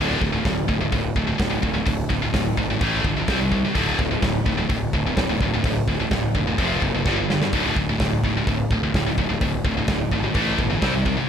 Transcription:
Already playing: picked electric bass D1, distorted electric guitar D2 A2
0.00 distorted electric guitar D3
0.21 picked electric bass D1, distorted electric guitar D2 A2, kick
0.33 distorted electric guitar D2 A2
0.45 picked electric bass D1, distorted electric guitar D2 A2, kick, snare, open hi-hat
0.68 picked electric bass D1, distorted electric guitar D2 A2, kick
0.81 distorted electric guitar D2 A2
0.92 picked electric bass D1, distorted electric guitar D2 A2, kick, open hi-hat
1.16 picked electric bass D1, distorted electric guitar D2 A2, kick
1.27 distorted electric guitar D2 A2
1.38 picked electric bass D1, distorted electric guitar D2 A2, kick, snare, open hi-hat
1.50 distorted electric guitar D2 A2
1.62 picked electric bass D1, distorted electric guitar D2 A2, kick
1.74 distorted electric guitar D2 A2
1.85 picked electric bass D1, distorted electric guitar D2 A2, kick, open hi-hat
2.09 picked electric bass D1, distorted electric guitar D2 A2, kick
2.22 distorted electric guitar D2 A2
2.34 picked electric bass D1, distorted electric guitar D2 A2, kick, snare, open hi-hat
2.57 picked electric bass G#1, distorted electric guitar D2 A2, kick
2.70 distorted electric guitar D2 A2
2.81 picked electric bass A1, distorted electric guitar A2 E3 A3, kick, open hi-hat
3.04 picked electric bass G1, distorted electric guitar A2 E3, kick
3.17 distorted electric guitar A2 E3
3.28 picked electric bass C2, distorted electric guitar C3 G3 C4, kick, snare, open hi-hat
3.41 distorted electric guitar C3 G3
3.51 distorted electric guitar C3 G3, kick
3.65 distorted electric guitar C3 G3
3.75 picked electric bass D1, distorted electric guitar D2 A2 D3, kick, open hi-hat
3.99 picked electric bass D1, distorted electric guitar D2 A2, kick
4.11 distorted electric guitar D2 A2
4.22 picked electric bass D1, distorted electric guitar D2 A2, kick, snare, open hi-hat
4.46 picked electric bass D1, distorted electric guitar D2 A2, kick
4.58 distorted electric guitar D2 A2
4.69 picked electric bass D1, distorted electric guitar D2 A2, kick, open hi-hat
4.93 picked electric bass D1, distorted electric guitar D2 A2, kick
5.07 distorted electric guitar D2 A2
5.17 picked electric bass D1, distorted electric guitar D2 A2, kick, snare, open hi-hat
5.30 distorted electric guitar D2 A2
5.41 picked electric bass D1, distorted electric guitar D2 A2, kick
5.54 distorted electric guitar D2 A2
5.64 picked electric bass D1, distorted electric guitar D2 A2, kick, open hi-hat
5.88 picked electric bass D1, distorted electric guitar D2 A2, kick
6.00 distorted electric guitar D2 A2
6.11 picked electric bass D1, distorted electric guitar D2 A2, kick, snare, open hi-hat
6.35 picked electric bass E1, distorted electric guitar D2 A2, kick
6.47 distorted electric guitar D2 A2
6.58 picked electric bass F1, distorted electric guitar F2 C3 F3, kick, open hi-hat
6.82 picked electric bass F#1, distorted electric guitar F2 C3, kick
6.94 distorted electric guitar F2 C3
7.06 picked electric bass G1, distorted electric guitar G2 D3 G3, kick, snare
7.18 distorted electric guitar G2 D3
7.30 distorted electric guitar G2 D3, snare
7.41 distorted electric guitar G2 D3, snare
7.53 picked electric bass D1, distorted electric guitar D2 A2 D3, kick, open hi-hat
7.76 picked electric bass D1, distorted electric guitar D2 A2, kick
7.89 distorted electric guitar D2 A2
7.99 picked electric bass D1, distorted electric guitar D2 A2, kick, snare, open hi-hat
8.24 picked electric bass D1, distorted electric guitar D2 A2, kick
8.37 distorted electric guitar D2 A2
8.47 picked electric bass D1, distorted electric guitar D2 A2, kick, open hi-hat
8.71 picked electric bass D1, distorted electric guitar D2 A2, kick
8.83 distorted electric guitar D2 A2
8.94 picked electric bass D1, distorted electric guitar D2 A2, kick, snare, open hi-hat
9.06 distorted electric guitar D2 A2
9.18 picked electric bass D1, distorted electric guitar D2 A2, kick
9.29 distorted electric guitar D2 A2
9.41 picked electric bass D1, distorted electric guitar D2 A2, kick, open hi-hat
9.65 picked electric bass D1, distorted electric guitar D2 A2, kick
9.77 distorted electric guitar D2 A2
9.88 picked electric bass D1, distorted electric guitar D2 A2, kick, snare, open hi-hat
10.11 picked electric bass G#1, distorted electric guitar D2 A2, kick
10.23 distorted electric guitar D2 A2
10.34 picked electric bass A1, distorted electric guitar A2 E3 A3, kick, open hi-hat
10.59 picked electric bass G1, distorted electric guitar A2 E3, kick
10.70 distorted electric guitar A2 E3
10.82 picked electric bass C2, distorted electric guitar C3 G3 C4, kick, snare, open hi-hat
10.94 distorted electric guitar C3 G3
11.05 distorted electric guitar C3 G3, kick
11.17 distorted electric guitar C3 G3

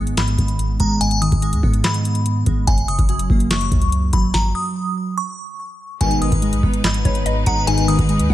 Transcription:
Already playing: 808-style bass G#1, synth keys G#2 D#3 G#3 B3, synth bell D#6
0.07 closed hi-hat
0.17 synth keys G#2, synth bell B5, snare, clap, closed hi-hat
0.28 closed hi-hat
0.38 808-style bass G#1, kick, closed hi-hat
0.48 closed hi-hat
0.59 closed hi-hat
0.80 808-style bass G#1, synth keys G#3, synth bell A#5, kick, closed hi-hat
1.01 synth keys G#2, synth bell G#5, closed hi-hat
1.11 closed hi-hat
1.22 synth keys D#3, synth bell D#6, closed hi-hat
1.32 808-style bass G#1, kick, closed hi-hat
1.42 synth keys G#3, closed hi-hat
1.53 808-style bass D#2, closed hi-hat
1.63 808-style bass G#2, synth keys B3, kick
1.74 closed hi-hat
1.84 synth keys G#2, synth bell B5, snare, clap, closed hi-hat
1.94 closed hi-hat
2.05 closed hi-hat
2.15 closed hi-hat
2.26 closed hi-hat
2.46 808-style bass G#1, synth keys G#3, kick, closed hi-hat
2.67 808-style bass F#1, synth keys F#2, synth bell G#5, kick, closed hi-hat
2.78 closed hi-hat
2.88 synth keys C#3, synth bell D#6, closed hi-hat
2.99 808-style bass F#1, kick, closed hi-hat
3.09 synth keys F#3, closed hi-hat
3.19 closed hi-hat
3.30 808-style bass F#1, synth keys A#3, kick
3.40 closed hi-hat
3.51 synth keys F#2, synth bell C#6, snare, clap, closed hi-hat
3.61 closed hi-hat
3.72 808-style bass C#2, kick, closed hi-hat
3.82 closed hi-hat
3.92 closed hi-hat
4.13 808-style bass F#1, synth keys F#3, synth bell B5, kick, closed hi-hat
4.34 synth bell A#5, kick, snare
4.55 synth bell D#6
5.18 synth bell C#6
6.01 808-style bass G#1, analog polysynth G#2 B2 D#3, synth keys G#2, string section G#3 D#4 B4, synth bell G#5, kick, closed hi-hat
6.11 closed hi-hat
6.22 synth keys D#3, synth bell D#6, closed hi-hat
6.32 808-style bass G#1, kick, closed hi-hat
6.42 synth keys G#3, closed hi-hat
6.53 808-style bass A#1, closed hi-hat
6.63 808-style bass G#1, synth keys B3, kick
6.74 closed hi-hat
6.84 synth keys G#2, synth bell B5, snare, clap, closed hi-hat
6.94 closed hi-hat
7.05 808-style bass G#1, synth pluck C#5, kick, closed hi-hat
7.15 closed hi-hat
7.26 synth pluck D#5, closed hi-hat
7.46 808-style bass G#1, synth keys G#3, synth pluck F#5, synth bell A#5, kick, closed hi-hat
7.67 analog polysynth G#2 B2 D#3, synth keys G#2, synth bell G#5, synth pluck G#5, closed hi-hat
7.78 closed hi-hat
7.88 synth keys D#3, synth bell D#6, closed hi-hat
7.99 808-style bass G#1, kick, closed hi-hat
8.09 synth keys G#3, closed hi-hat
8.19 808-style bass D#2, closed hi-hat
8.30 808-style bass G#2, synth keys B3, synth pluck F#5, kick

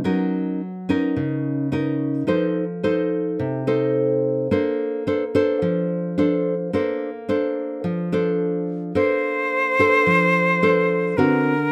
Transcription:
0.04 nylon-string guitar F#3 C#4 D#4 A#4
0.89 nylon-string guitar C#4 D#4 A#4
1.16 nylon-string guitar C#3
1.72 nylon-string guitar C#4 D#4 A#4
2.27 nylon-string guitar F3 D#4 A4 C5
2.83 nylon-string guitar D#4 A4 C5
3.39 nylon-string guitar C3
3.67 nylon-string guitar D#4 A4 C5
4.51 nylon-string guitar A#3 D4 A4 C5
5.07 nylon-string guitar D4 A4 C5
5.35 nylon-string guitar D4 A4 C5
5.62 nylon-string guitar F3
6.18 nylon-string guitar D4 A4 C5
6.73 nylon-string guitar A#3 D4 A4 C5
7.29 nylon-string guitar D4 A4 C5
7.84 nylon-string guitar F3
8.12 nylon-string guitar D4 A4 C5
8.95 nylon-string guitar A#3 D4 A4 C5, flute C5
9.79 nylon-string guitar D4 A4 C5
10.07 nylon-string guitar F3
10.62 nylon-string guitar D4 A4 C5
11.17 nylon-string guitar D3 C4 F#4 A#4, flute A#4

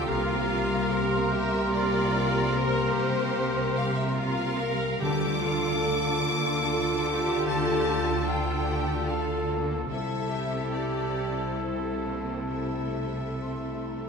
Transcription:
Already playing: harp D3 A3 D4 F4 A4 D5, oboe A4
0.07 double bass section C2, cello section C3, harp C3, french horn section A#3 G4, viola section F4, clarinet G4, violin section A#4 F5, oboe A#4, flute section C6
0.36 harp G3
0.64 harp A#3
0.91 harp G4, viola section A#4
1.31 viola section G4, violin section E5
1.46 harp A#4
1.72 viola section F4, harp C5, violin section D5
2.01 harp A#3
2.28 harp G3
2.54 harp C3, viola section A#4, violin section C5
2.82 harp A#3
2.95 viola section G4
3.08 harp G3
3.35 harp G4
3.62 harp C5
3.75 violin section F5
3.89 harp A#4
3.96 violin section E5
4.16 viola section F4, harp C5, violin section F5
4.45 harp A#3
4.59 viola section A#4
4.74 harp G3
5.01 double bass section D2, cello section D3, timpani D3, harp D3, clarinet F4, french horn section F4 A4, viola section G4, violin section A4 D6, oboe A4, flute section A5
5.31 harp D4
5.44 viola section F4
5.58 harp A3
5.85 harp F4, viola section A4
6.25 viola section A#3
6.38 harp F4
6.66 viola section A4
6.92 harp A3
7.06 viola section G4
7.19 harp D4
7.45 harp D3, violin section A5
7.73 harp A3
7.99 harp D4
8.27 harp F4, viola section F4, violin section G5
8.68 viola section G4
8.81 harp F4
9.08 viola section A4, violin section F5
9.35 harp A3
9.49 viola section A#3
9.62 harp D4
9.89 double bass section C2, harp C3, cello section C3, french horn section C4 E4, clarinet E4, violin section A4 E5, viola section A4, oboe A4, flute section A5
10.16 harp C4
10.31 viola section G4
10.45 harp A3
10.74 harp E4, violin section D5
11.32 harp E4
11.61 violin section A4 C5, viola section A4
11.89 harp A3
12.04 viola section A#3
12.19 harp C4
12.49 harp C3, viola section A3, violin section A4 E5
12.80 harp A3
13.10 harp C4
13.41 harp E4, flute section C6
13.86 flute section A#5
14.02 harp E4

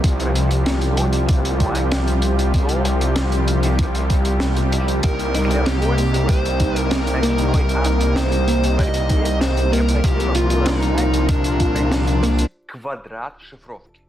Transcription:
Already playing: supersaw synth C3 G3 G4
0.04 detuned saw bass C2, supersaw synth F3 F4, kick, closed hi-hat
0.20 closed hi-hat
0.35 closed hi-hat
0.51 closed hi-hat
0.66 snare, closed hi-hat
0.81 closed hi-hat
0.97 closed hi-hat
1.13 closed hi-hat
1.29 kick, closed hi-hat
1.45 closed hi-hat
1.60 kick, closed hi-hat
1.75 closed hi-hat
1.92 snare, closed hi-hat
2.07 closed hi-hat
2.22 closed hi-hat
2.39 closed hi-hat
2.54 kick, closed hi-hat
2.69 closed hi-hat
2.85 closed hi-hat
3.01 closed hi-hat
3.16 snare, closed hi-hat
3.32 closed hi-hat
3.48 closed hi-hat
3.63 closed hi-hat
3.79 kick, closed hi-hat
3.95 closed hi-hat
4.10 kick, closed hi-hat
4.25 closed hi-hat
4.40 snare, closed hi-hat
4.56 closed hi-hat
4.72 closed hi-hat
4.88 closed hi-hat
5.03 detuned saw bass C2, supersaw synth A#3 D#4, synth arpeggio sound G4, lead electric guitar A#4, kick, closed hi-hat
5.19 closed hi-hat
5.34 synth arpeggio sound D#4, lead electric guitar A#4, closed hi-hat
5.51 closed hi-hat
5.66 synth arpeggio sound C4, lead electric guitar G4, snare, closed hi-hat
5.82 closed hi-hat
5.97 synth arpeggio sound A#3, closed hi-hat
6.14 closed hi-hat
6.29 synth arpeggio sound G4, lead electric guitar C5, kick, closed hi-hat
6.45 closed hi-hat
6.60 synth arpeggio sound D#4, kick, closed hi-hat
6.76 lead electric guitar A#4, closed hi-hat
6.91 synth arpeggio sound C4, lead electric guitar A#4, snare, closed hi-hat
7.07 closed hi-hat
7.22 synth arpeggio sound A#3, closed hi-hat
7.38 closed hi-hat
7.54 synth arpeggio sound G4, lead electric guitar A#4, kick, closed hi-hat
7.69 closed hi-hat
7.84 synth arpeggio sound D#4, closed hi-hat
8.01 closed hi-hat
8.16 synth arpeggio sound C4, lead electric guitar C5, snare, closed hi-hat
8.32 closed hi-hat
8.48 synth arpeggio sound A#3, closed hi-hat
8.64 closed hi-hat
8.79 synth arpeggio sound G4, lead electric guitar D#5, kick, closed hi-hat
8.94 closed hi-hat
9.09 synth arpeggio sound D#4, kick, closed hi-hat
9.25 closed hi-hat
9.41 synth arpeggio sound C4, lead electric guitar C5, snare, closed hi-hat
9.57 closed hi-hat
9.72 synth arpeggio sound A#3, lead electric guitar A#4, closed hi-hat
9.88 closed hi-hat
10.04 detuned saw bass C2, supersaw synth A#2 F3 F4 A#4, lead electric guitar G4, synth arpeggio sound A#4, kick, closed hi-hat
10.20 closed hi-hat
10.35 synth arpeggio sound F4, lead electric guitar F4, closed hi-hat
10.50 closed hi-hat
10.66 synth arpeggio sound D4, lead electric guitar D#4, snare, closed hi-hat
10.82 closed hi-hat
10.98 synth arpeggio sound A#3, closed hi-hat
11.14 closed hi-hat
11.29 lead electric guitar D4, synth arpeggio sound A#4, kick, closed hi-hat
11.44 closed hi-hat
11.60 synth arpeggio sound F4, kick, closed hi-hat
11.76 closed hi-hat
11.91 synth arpeggio sound D4, snare, closed hi-hat
12.07 closed hi-hat
12.22 synth arpeggio sound A#3, closed hi-hat
12.39 closed hi-hat

